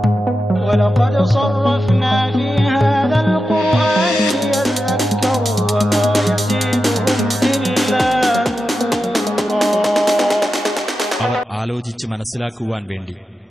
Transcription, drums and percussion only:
0.04 mid tom
0.73 mid tom
0.96 mid tom
1.30 mid tom
1.88 mid tom
2.58 mid tom
2.81 mid tom
3.15 mid tom
3.73 mid tom
4.30 snare, closed hi-hat
4.42 closed hi-hat
4.53 open hi-hat
4.65 snare, closed hi-hat
4.76 closed hi-hat
4.88 closed hi-hat
4.99 snare, open hi-hat
5.11 closed hi-hat
5.23 snare, closed hi-hat
5.34 closed hi-hat
5.46 open hi-hat
5.57 closed hi-hat
5.69 closed hi-hat
5.81 closed hi-hat
5.92 snare, open hi-hat
6.04 closed hi-hat
6.15 snare, closed hi-hat
6.27 closed hi-hat
6.38 open hi-hat
6.50 closed hi-hat
6.61 closed hi-hat
6.73 closed hi-hat
6.84 snare, open hi-hat
6.96 closed hi-hat
7.07 snare, closed hi-hat
7.19 closed hi-hat
7.30 open hi-hat
7.42 snare, closed hi-hat
7.53 closed hi-hat
7.65 closed hi-hat
7.76 snare, open hi-hat
7.88 closed hi-hat
8.00 kick, snare, closed hi-hat
8.11 closed hi-hat
8.23 snare, open hi-hat
8.34 closed hi-hat
8.46 kick, snare, closed hi-hat
8.58 closed hi-hat
8.69 snare, open hi-hat
8.81 closed hi-hat
8.92 kick, snare, closed hi-hat
9.04 closed hi-hat
9.15 snare, open hi-hat
9.27 closed hi-hat
9.38 kick, snare, closed hi-hat
9.50 closed hi-hat
9.61 snare, open hi-hat
9.73 closed hi-hat
9.84 kick, snare, closed hi-hat
9.96 snare, closed hi-hat
10.07 snare, open hi-hat
10.19 snare, closed hi-hat
10.30 kick, snare, closed hi-hat
10.42 snare, closed hi-hat
10.53 snare, open hi-hat
10.65 snare, closed hi-hat
10.77 kick, snare, closed hi-hat
10.88 snare, closed hi-hat
11.00 snare, open hi-hat
11.11 snare, closed hi-hat

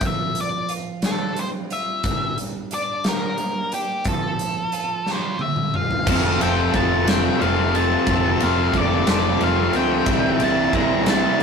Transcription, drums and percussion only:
0.01 kick, closed hi-hat
0.35 closed hi-hat
0.69 closed hi-hat
1.02 snare, closed hi-hat
1.36 closed hi-hat
1.70 closed hi-hat
2.04 kick, closed hi-hat
2.38 closed hi-hat
2.71 closed hi-hat
3.04 snare, closed hi-hat
3.38 closed hi-hat
3.72 closed hi-hat
4.04 kick, closed hi-hat
4.39 closed hi-hat
4.72 closed hi-hat
5.06 snare
5.39 high tom
5.56 mid tom
5.74 mid tom
5.91 floor tom
6.07 kick, crash
6.41 ride
6.74 kick, ride
7.07 snare, ride
7.41 ride
7.75 ride
8.06 kick, ride
8.40 ride
8.74 kick, ride
9.07 snare, ride
9.41 ride
9.73 ride
10.06 kick, ride
10.40 ride
10.73 kick, ride
11.06 snare, ride

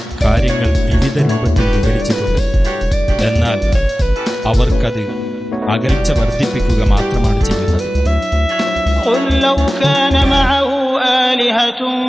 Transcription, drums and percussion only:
0.11 closed hi-hat
0.21 kick, open hi-hat, tambourine
0.37 kick, closed hi-hat
0.48 closed hi-hat, tambourine
0.64 closed hi-hat
0.75 kick, closed hi-hat, tambourine
0.91 kick, closed hi-hat
1.02 snare, closed hi-hat, tambourine
1.19 closed hi-hat
1.29 closed hi-hat
1.45 closed hi-hat
1.56 kick, closed hi-hat, tambourine
1.73 closed hi-hat
1.83 kick, closed hi-hat, tambourine
2.00 closed hi-hat
2.10 snare, closed hi-hat, tambourine
2.27 closed hi-hat
2.37 kick, open hi-hat, tambourine
2.54 kick, closed hi-hat
2.64 closed hi-hat, tambourine
2.81 closed hi-hat
2.91 kick, closed hi-hat, tambourine
3.08 kick, closed hi-hat
3.19 snare, closed hi-hat, tambourine
3.35 closed hi-hat
3.45 closed hi-hat
3.62 closed hi-hat
3.72 kick, closed hi-hat, tambourine
3.89 closed hi-hat
3.99 kick, closed hi-hat, tambourine
4.16 closed hi-hat
4.26 snare, closed hi-hat, tambourine
4.43 closed hi-hat
4.54 kick, open hi-hat, tambourine
4.70 kick, closed hi-hat
5.89 kick, closed hi-hat, tambourine
6.06 closed hi-hat
6.16 kick, closed hi-hat, tambourine
6.32 closed hi-hat
6.42 snare, closed hi-hat, tambourine
6.59 closed hi-hat
6.69 kick, open hi-hat, tambourine
6.86 kick, closed hi-hat
6.97 closed hi-hat, tambourine
7.14 closed hi-hat
7.24 kick, closed hi-hat, tambourine
7.41 kick, closed hi-hat
7.51 snare, closed hi-hat, tambourine
7.68 closed hi-hat
7.79 closed hi-hat
7.95 closed hi-hat
8.05 closed hi-hat
8.22 closed hi-hat
8.32 closed hi-hat
8.49 closed hi-hat
8.59 snare, closed hi-hat
8.76 closed hi-hat
8.87 open hi-hat
9.03 closed hi-hat
9.14 closed hi-hat
9.31 closed hi-hat
9.41 closed hi-hat
9.58 closed hi-hat
9.68 snare, closed hi-hat
9.85 closed hi-hat
9.95 closed hi-hat
10.11 closed hi-hat
10.21 kick, floor tom, crash

